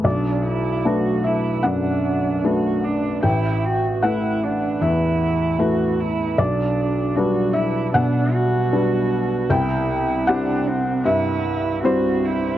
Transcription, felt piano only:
\new Staff \with { instrumentName = "Felt piano" } { \time 4/4 \key b \phrygian \tempo 4 = 76 << { d''4. e''8 fis''2 | g''4 fis''4 e''4 r4 | d''4. e''8 fis''2 | g''4 fis''4 e''4 c''4 | } \\ { b,,4 <a d' b'>4 fis,4 <a d' b'>4 | a,,4 <a e' b'>4 e,4 <a e' b'>4 | b,,4 <g d' b'>4 b,4 <g d' b'>4 | c,4 <c' e' g'>4 g,4 <g c' e'>4 | } >> }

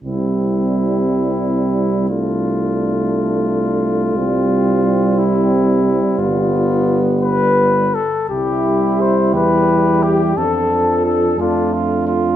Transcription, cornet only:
\new Staff \with { instrumentName = "Cornet" } { \time 6/8 \key c \major \tempo 4. = 59 e'2. | f'2.~ | f'4. e'4. | f'4. b'4 a'8 |
g'4 c''8 b'4 g'8 | a'4 a'8 f'8 r4 | }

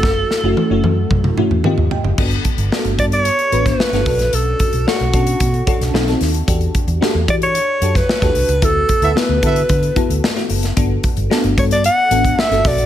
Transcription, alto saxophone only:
\new Staff \with { instrumentName = "Alto saxophone" } { \time 4/4 \key g \lydian \tempo 4 = 112 a'2. r4 | r4. d''16 cis''4 b'4~ b'16 | a'4 fis'2 r4 | r4. d''16 cis''4 b'4~ b'16 |
a'4 b'2 r4 | r4. cis''16 d''16 fis''4 e''8 d''8 | }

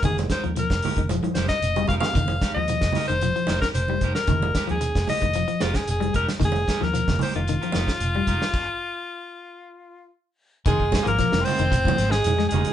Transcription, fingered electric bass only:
\new Staff \with { instrumentName = "Fingered electric bass" } { \clef bass \time 4/4 \key f \minor \tempo 4 = 113 f,,8 r16 ees,8 f,,16 r16 f,,8 r16 f,,16 r16 f,,8 f,,16 r16 | f,,8 r16 ees,8 f,,16 r16 f,,8 r16 f,,16 r16 f,,8 f,,16 r16 | f,,8 r16 ees,8 f,,16 r16 f,,8 r16 f,,16 r16 f,,8 f,,16 r16 | f,,8 r16 ees,8 f,,16 r16 f,,8 r16 f,,16 r16 f,,8 f,,16 r16 |
r1 | f,,8. aes,,16 r16 f,,16 r16 f,,8. aes,,8 f,8 f,,16 r16 | }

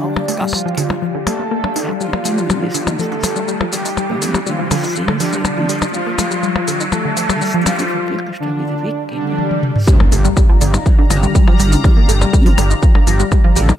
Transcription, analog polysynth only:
\new Staff \with { instrumentName = "Analog polysynth" } { \time 4/4 \key g \minor \tempo 4 = 122 <d d'>4 <f f'>4. <a a'>4. | <f f'>2 <a a'>4. <g g'>8~ | <g g'>4 <f f'>4. <d d'>4. | <f f'>2 <a a'>4. <f f'>8~ |
<f f'>4 <d d'>4. <d d'>4. | r1 | r1 | }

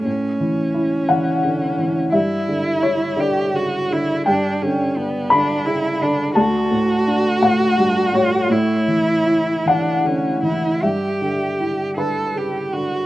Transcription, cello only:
\new Staff \with { instrumentName = "Cello" } { \time 6/8 \key e \dorian \tempo 4. = 56 cis'2. | e'4. g'8 fis'8 e'8 | d'8 cis'8 b8 d'8 e'8 d'8 | fis'2. |
e'4. d'8 cis'8 e'8 | g'4. a'8 g'8 fis'8 | }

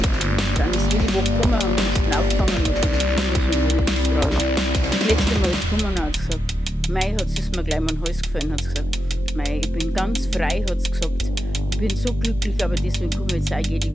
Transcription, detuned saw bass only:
\new Staff \with { instrumentName = "Detuned saw bass" } { \clef bass \time 4/4 \key d \minor \tempo 4 = 172 g,,1 | r8 g,,4. g,,4 g,,4 | c,1 | r8 c,4. r8 d,4. |
d,,1~ | d,,1 | f,,1~ | f,,1 |
g,,1~ | g,,1 | }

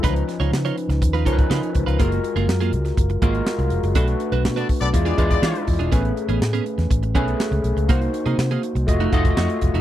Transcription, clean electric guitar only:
\new Staff \with { instrumentName = "Clean electric guitar" } { \time 4/4 \key a \phrygian \tempo 4 = 122 <ees' f' ces''>8 r16 <ees' f' des''>16 r16 <ees' f' des''>8 r8 <ees' f' ces''>16 <ees' f' des''>8 <ees' f' ces''>8 r16 <ees' f' ces''>16 | <bes f' aes'>8 r16 <bes f' aes'>16 r16 <bes f' aes'>8 r8. <bes f' aes'>8 r4 | <d' fis' a'>8 r16 <d' fis' b'>16 r16 <d' fis' b'>8 r8 <d' f' gis'>16 <d' f' b'>8 <d' f' gis'>8 r16 <d' f' gis'>16 | <b cis' gis'>8 r16 <b cis' gis'>16 r16 <b cis' gis'>8 r8. <b cis' gis'>8 r4 |
<bes ees' ges'>8 r16 <bes ees' aes'>16 r16 <bes ees' aes'>8 r8 <a ees' ges'>16 <a ees' a'>8 <a ees' ges'>8 r16 <a ees' ges'>16 | }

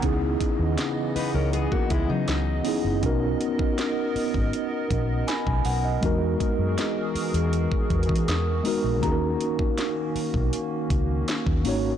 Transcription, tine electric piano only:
\new Staff \with { instrumentName = "Tine electric piano" } { \time 4/4 \key cis \dorian \tempo 4 = 80 << { fis''16 r2. r8. | r2. b''16 gis''16 fis''16 dis''16~ | dis''16 r2. r8. | r1 | } \\ { <b cis' dis' e' gis'>4. r2 <b cis' dis' e' gis'>8 | <b cis' dis' fis' ais'>4. r2 r8 | <gis b dis' fis' ais'>4. r2 <gis b dis' fis' ais'>8 | <ais cis' dis' fis' gis' ais'>4. r2 <ais cis' dis' fis' cis''>8 | } >> }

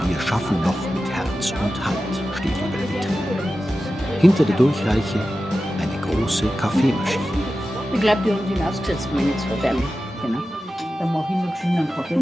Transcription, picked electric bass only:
\new Staff \with { instrumentName = "Picked electric bass" } { \clef bass \time 4/4 \key c \lydian \tempo 4 = 99 c,8 c,8 c,8 c,8 a,8 c,8 c,8 c,8 | g,,8 g,,8 g,,8 g,,8 f,8 g,,8 g,,8 g,,8 | g,,8 g,,8 g,,8 g,,8 f,8 g,,8 g,,8 g,,8 | c,8 c,8 c,8 c,8 a,8 c,8 c,8 c,8 |
r1 | }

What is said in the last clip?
wir schaffen noch mit Herz und Hand, steht über der Vitrine. Hinter der Durchreiche eine große Kaffeemaschine. Ich glaube, die haben sie ausgesetzt, wenn ich jetzt verdammen. Genau. Dann mache ich noch schön einen Kaffee. Du